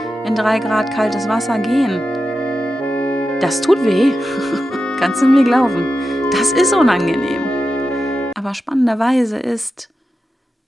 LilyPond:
<<
  \new Staff \with { instrumentName = "Flute" } { \time 3/4 \key des \major \tempo 4 = 65 \tuplet 3/2 { bes''4 aes''8~ aes''8 ges''4 } f''4 | aes''8 r8 des'''4 ees'''4 | \tuplet 3/2 { des'''4 c'''8~ c'''8 bes''4 } aes''4 | }
  \new Staff \with { instrumentName = "Clarinet" } { \time 3/4 \key des \major f''2 ees''4 | des''8 c''8 bes'8 r8 aes'4~ | aes'4 c''8 des''8 ees''8 des''8 | }
  \new Staff \with { instrumentName = "Oboe" } { \time 3/4 \key des \major r8 f'4 f'4 f'8 | f'8 f'4 f'8 ges'8 ges'8 | f'8 f'4 f'4 f'8 | }
  \new Staff \with { instrumentName = "French horn" } { \time 3/4 \key des \major r8 des'4 des'4 des'8 | des'8 des'4 des'8 c'8 c'8 | des'8 des'4 des'4 des'8 | }
  \new Staff \with { instrumentName = "Bassoon" } { \clef bass \time 3/4 \key des \major bes,4 bes,4 bes,4 | des4 des4 aes,4 | des,4 des,4 des,4 | }
>>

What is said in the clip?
in drei Grad kaltes Wasser gehen, das tut weh. Kannst du mir glauben. Das ist unangenehm. Aber spannenderweise ist,